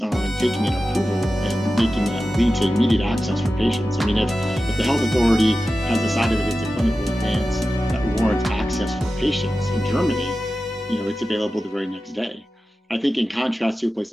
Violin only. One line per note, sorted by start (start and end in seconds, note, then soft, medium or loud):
0.13 0.57 F#5 loud
0.55 0.98 G5 loud
0.96 1.82 D5 loud
1.80 2.09 E5 medium
2.07 2.63 F#5 loud
4.28 4.58 E5 loud
4.56 5.68 F#5 loud
5.67 6.80 E5 loud
6.78 8.45 D5 loud
9.01 11.99 B4 loud